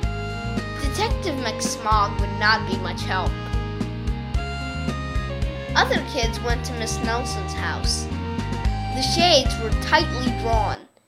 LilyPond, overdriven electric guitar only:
\new Staff \with { instrumentName = "Overdriven electric guitar" } { \time 4/4 \key aes \major \tempo 4 = 111 <aes bes ees' aes'>8 <bes ees' aes'>8 <aes bes ees' aes'>8 <bes ees' aes'>8 <aes bes ees' aes'>4 <aes bes ees' aes'>8 <bes ees' aes'>8 | <aes bes ees' aes'>8 <bes ees' aes'>8 <aes bes ees' aes'>8 <bes ees' aes'>8 <aes bes ees' aes'>4 <aes bes ees' aes'>8 <bes ees' aes'>8 | <des f aes c' f'>8 <aes c' f'>8 <des f aes c' f'>8 <aes c' f'>8 <f aes f'>4 <des f aes c' f'>8 <aes c' f'>8 | <ees g bes ees' f'>8 <bes ees' f'>8 <ees g bes ees' f'>8 <bes ees' f'>8 <g bes ees' f'>4 <ees g bes ees' f'>8 <bes ees' f'>8 |
<aes c' ees' g'>4 <aes c' ees' g'>8 <c' ees' g'>8 <aes c' ees' g'>4 <aes c' ees' g'>4 | }